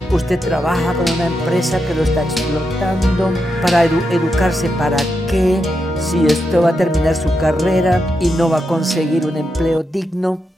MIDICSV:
0, 0, Header, 1, 5, 480
1, 0, Start_track
1, 0, Tempo, 652174
1, 308, Time_signature, 4, 2, 24, 8
1, 7197, End_track
2, 0, Start_track
2, 0, Title_t, "Twelve-string acoustic guitar"
2, 0, Program_c, 0, 25
2, 0, Note_on_c, 0, 49, 84
2, 0, Note_on_c, 0, 54, 77
2, 0, Note_on_c, 0, 63, 62
2, 0, Note_on_c, 0, 71, 67
2, 75, Note_on_c, 0, 59, 61
2, 305, Note_off_c, 0, 49, 0
2, 315, Note_off_c, 0, 71, 0
2, 318, Note_on_c, 0, 70, 66
2, 549, Note_off_c, 0, 59, 0
2, 552, Note_on_c, 0, 59, 70
2, 787, Note_off_c, 0, 70, 0
2, 790, Note_on_c, 0, 70, 67
2, 1024, Note_off_c, 0, 63, 0
2, 1027, Note_on_c, 0, 63, 61
2, 1265, Note_off_c, 0, 54, 0
2, 1267, Note_on_c, 0, 54, 70
2, 1507, Note_off_c, 0, 70, 0
2, 1510, Note_on_c, 0, 70, 66
2, 1740, Note_off_c, 0, 63, 0
2, 1749, Note_on_c, 0, 63, 67
2, 1982, Note_off_c, 0, 59, 0
2, 1991, Note_on_c, 0, 59, 65
2, 2227, Note_on_c, 0, 46, 83
2, 2229, Note_off_c, 0, 70, 0
2, 2232, Note_on_c, 0, 70, 74
2, 2276, Note_off_c, 0, 54, 0
2, 2276, Note_off_c, 0, 63, 0
2, 2277, Note_off_c, 0, 59, 0
2, 2467, Note_on_c, 0, 61, 68
2, 2705, Note_off_c, 0, 70, 0
2, 2708, Note_on_c, 0, 70, 77
2, 2947, Note_on_c, 0, 65, 62
2, 3188, Note_on_c, 0, 56, 74
2, 3423, Note_off_c, 0, 70, 0
2, 3426, Note_on_c, 0, 70, 71
2, 3658, Note_off_c, 0, 65, 0
2, 3667, Note_on_c, 0, 65, 66
2, 3903, Note_off_c, 0, 61, 0
2, 3906, Note_on_c, 0, 61, 59
2, 4147, Note_off_c, 0, 46, 0
2, 4147, Note_on_c, 0, 51, 83
2, 4148, Note_off_c, 0, 70, 0
2, 4151, Note_on_c, 0, 70, 72
2, 4195, Note_off_c, 0, 65, 0
2, 4196, Note_off_c, 0, 56, 0
2, 4384, Note_off_c, 0, 61, 0
2, 4387, Note_on_c, 0, 61, 64
2, 4617, Note_off_c, 0, 70, 0
2, 4625, Note_on_c, 0, 70, 70
2, 4869, Note_on_c, 0, 63, 59
2, 5113, Note_on_c, 0, 54, 72
2, 5344, Note_off_c, 0, 70, 0
2, 5353, Note_on_c, 0, 70, 66
2, 5589, Note_off_c, 0, 63, 0
2, 5592, Note_on_c, 0, 63, 65
2, 5830, Note_off_c, 0, 61, 0
2, 5833, Note_on_c, 0, 61, 59
2, 6065, Note_off_c, 0, 51, 0
2, 6068, Note_on_c, 0, 49, 70
2, 6118, Note_off_c, 0, 70, 0
2, 6303, Note_off_c, 0, 63, 0
2, 6306, Note_on_c, 0, 63, 51
2, 6328, Note_off_c, 0, 61, 0
2, 6548, Note_on_c, 0, 59, 52
2, 6785, Note_off_c, 0, 63, 0
2, 6788, Note_on_c, 0, 63, 51
2, 7032, Note_on_c, 0, 71, 59
2, 7197, Note_off_c, 0, 49, 0
2, 7197, Note_off_c, 0, 54, 0
2, 7197, Note_off_c, 0, 59, 0
2, 7197, Note_off_c, 0, 63, 0
2, 7197, Note_off_c, 0, 71, 0
2, 7197, End_track
3, 0, Start_track
3, 0, Title_t, "Analog synth pad"
3, 0, Program_c, 1, 89
3, 0, Note_on_c, 1, 49, 75
3, 0, Note_on_c, 1, 54, 65
3, 0, Note_on_c, 1, 59, 69
3, 0, Note_on_c, 1, 63, 82
3, 290, Note_off_c, 1, 49, 0
3, 290, Note_off_c, 1, 63, 0
3, 292, Note_off_c, 1, 54, 0
3, 304, Note_on_c, 1, 70, 67
3, 306, Note_on_c, 1, 66, 85
3, 312, Note_on_c, 1, 51, 75
3, 2201, Note_off_c, 1, 59, 0
3, 2207, Note_off_c, 1, 70, 0
3, 2208, Note_off_c, 1, 66, 0
3, 2211, Note_off_c, 1, 51, 0
3, 2222, Note_on_c, 1, 56, 69
3, 2223, Note_on_c, 1, 65, 86
3, 2224, Note_on_c, 1, 49, 74
3, 2225, Note_on_c, 1, 58, 67
3, 4126, Note_off_c, 1, 56, 0
3, 4126, Note_off_c, 1, 65, 0
3, 4127, Note_off_c, 1, 58, 0
3, 4140, Note_on_c, 1, 58, 72
3, 4141, Note_on_c, 1, 63, 83
3, 4143, Note_on_c, 1, 54, 68
3, 6036, Note_off_c, 1, 49, 0
3, 6044, Note_off_c, 1, 58, 0
3, 6045, Note_off_c, 1, 63, 0
3, 6046, Note_off_c, 1, 54, 0
3, 6060, Note_on_c, 1, 49, 69
3, 6063, Note_on_c, 1, 59, 63
3, 6065, Note_on_c, 1, 54, 59
3, 6065, Note_on_c, 1, 63, 75
3, 7197, Note_off_c, 1, 49, 0
3, 7197, Note_off_c, 1, 54, 0
3, 7197, Note_off_c, 1, 59, 0
3, 7197, Note_off_c, 1, 63, 0
3, 7197, End_track
4, 0, Start_track
4, 0, Title_t, "Fingered electric bass"
4, 0, Program_c, 2, 33
4, 63, Note_on_c, 2, 34, 90
4, 276, Note_off_c, 2, 34, 0
4, 305, Note_on_c, 2, 35, 113
4, 517, Note_off_c, 2, 35, 0
4, 543, Note_on_c, 2, 35, 101
4, 756, Note_off_c, 2, 35, 0
4, 783, Note_on_c, 2, 35, 96
4, 996, Note_off_c, 2, 35, 0
4, 1026, Note_on_c, 2, 47, 101
4, 1238, Note_off_c, 2, 47, 0
4, 1264, Note_on_c, 2, 35, 103
4, 1477, Note_off_c, 2, 35, 0
4, 1503, Note_on_c, 2, 35, 104
4, 1716, Note_off_c, 2, 35, 0
4, 1740, Note_on_c, 2, 34, 99
4, 1955, Note_off_c, 2, 34, 0
4, 1984, Note_on_c, 2, 32, 92
4, 2197, Note_off_c, 2, 32, 0
4, 2225, Note_on_c, 2, 34, 106
4, 2437, Note_off_c, 2, 34, 0
4, 2468, Note_on_c, 2, 34, 97
4, 2679, Note_off_c, 2, 34, 0
4, 2709, Note_on_c, 2, 34, 105
4, 2919, Note_off_c, 2, 34, 0
4, 2940, Note_on_c, 2, 46, 95
4, 3155, Note_off_c, 2, 46, 0
4, 3185, Note_on_c, 2, 34, 101
4, 3398, Note_off_c, 2, 34, 0
4, 3423, Note_on_c, 2, 34, 104
4, 3637, Note_off_c, 2, 34, 0
4, 3660, Note_on_c, 2, 32, 99
4, 3875, Note_off_c, 2, 32, 0
4, 3907, Note_on_c, 2, 37, 94
4, 4118, Note_off_c, 2, 37, 0
4, 4148, Note_on_c, 2, 39, 107
4, 4359, Note_off_c, 2, 39, 0
4, 4385, Note_on_c, 2, 39, 98
4, 4597, Note_off_c, 2, 39, 0
4, 4623, Note_on_c, 2, 39, 92
4, 4837, Note_off_c, 2, 39, 0
4, 4867, Note_on_c, 2, 51, 92
4, 5079, Note_off_c, 2, 51, 0
4, 5109, Note_on_c, 2, 39, 106
4, 5319, Note_off_c, 2, 39, 0
4, 5350, Note_on_c, 2, 39, 102
4, 5584, Note_off_c, 2, 39, 0
4, 5584, Note_on_c, 2, 37, 95
4, 5797, Note_off_c, 2, 37, 0
4, 5827, Note_on_c, 2, 35, 91
4, 6039, Note_off_c, 2, 35, 0
4, 7197, End_track
5, 0, Start_track
5, 0, Title_t, "Drums"
5, 66, Note_on_c, 9, 36, 93
5, 139, Note_off_c, 9, 36, 0
5, 307, Note_on_c, 9, 42, 68
5, 381, Note_off_c, 9, 42, 0
5, 784, Note_on_c, 9, 54, 68
5, 785, Note_on_c, 9, 38, 103
5, 789, Note_on_c, 9, 42, 78
5, 858, Note_off_c, 9, 54, 0
5, 859, Note_off_c, 9, 38, 0
5, 863, Note_off_c, 9, 42, 0
5, 1260, Note_on_c, 9, 42, 81
5, 1334, Note_off_c, 9, 42, 0
5, 1504, Note_on_c, 9, 36, 94
5, 1577, Note_off_c, 9, 36, 0
5, 1742, Note_on_c, 9, 38, 103
5, 1743, Note_on_c, 9, 42, 76
5, 1745, Note_on_c, 9, 54, 62
5, 1815, Note_off_c, 9, 38, 0
5, 1817, Note_off_c, 9, 42, 0
5, 1819, Note_off_c, 9, 54, 0
5, 2222, Note_on_c, 9, 42, 73
5, 2225, Note_on_c, 9, 36, 107
5, 2296, Note_off_c, 9, 42, 0
5, 2298, Note_off_c, 9, 36, 0
5, 2703, Note_on_c, 9, 54, 70
5, 2704, Note_on_c, 9, 38, 111
5, 2708, Note_on_c, 9, 42, 72
5, 2776, Note_off_c, 9, 54, 0
5, 2778, Note_off_c, 9, 38, 0
5, 2782, Note_off_c, 9, 42, 0
5, 3186, Note_on_c, 9, 42, 80
5, 3188, Note_on_c, 9, 36, 96
5, 3259, Note_off_c, 9, 42, 0
5, 3262, Note_off_c, 9, 36, 0
5, 3668, Note_on_c, 9, 38, 113
5, 3669, Note_on_c, 9, 42, 77
5, 3671, Note_on_c, 9, 54, 64
5, 3741, Note_off_c, 9, 38, 0
5, 3743, Note_off_c, 9, 42, 0
5, 3745, Note_off_c, 9, 54, 0
5, 3908, Note_on_c, 9, 36, 91
5, 3982, Note_off_c, 9, 36, 0
5, 4150, Note_on_c, 9, 42, 75
5, 4224, Note_off_c, 9, 42, 0
5, 4630, Note_on_c, 9, 54, 68
5, 4632, Note_on_c, 9, 38, 101
5, 4636, Note_on_c, 9, 42, 79
5, 4704, Note_off_c, 9, 54, 0
5, 4705, Note_off_c, 9, 38, 0
5, 4709, Note_off_c, 9, 42, 0
5, 5109, Note_on_c, 9, 42, 78
5, 5110, Note_on_c, 9, 36, 99
5, 5182, Note_off_c, 9, 42, 0
5, 5184, Note_off_c, 9, 36, 0
5, 5350, Note_on_c, 9, 36, 97
5, 5423, Note_off_c, 9, 36, 0
5, 5590, Note_on_c, 9, 42, 73
5, 5590, Note_on_c, 9, 48, 57
5, 5663, Note_off_c, 9, 42, 0
5, 5663, Note_off_c, 9, 48, 0
5, 5711, Note_on_c, 9, 47, 58
5, 5785, Note_off_c, 9, 47, 0
5, 5828, Note_on_c, 9, 45, 93
5, 5902, Note_off_c, 9, 45, 0
5, 5949, Note_on_c, 9, 43, 96
5, 6023, Note_off_c, 9, 43, 0
5, 6069, Note_on_c, 9, 36, 90
5, 6069, Note_on_c, 9, 42, 64
5, 6069, Note_on_c, 9, 49, 76
5, 6142, Note_off_c, 9, 42, 0
5, 6142, Note_off_c, 9, 49, 0
5, 6143, Note_off_c, 9, 36, 0
5, 6311, Note_on_c, 9, 42, 44
5, 6384, Note_off_c, 9, 42, 0
5, 6554, Note_on_c, 9, 38, 81
5, 6558, Note_on_c, 9, 42, 64
5, 6628, Note_off_c, 9, 38, 0
5, 6632, Note_off_c, 9, 42, 0
5, 6789, Note_on_c, 9, 42, 46
5, 6863, Note_off_c, 9, 42, 0
5, 7028, Note_on_c, 9, 42, 70
5, 7029, Note_on_c, 9, 36, 75
5, 7102, Note_off_c, 9, 36, 0
5, 7102, Note_off_c, 9, 42, 0
5, 7197, End_track
0, 0, End_of_file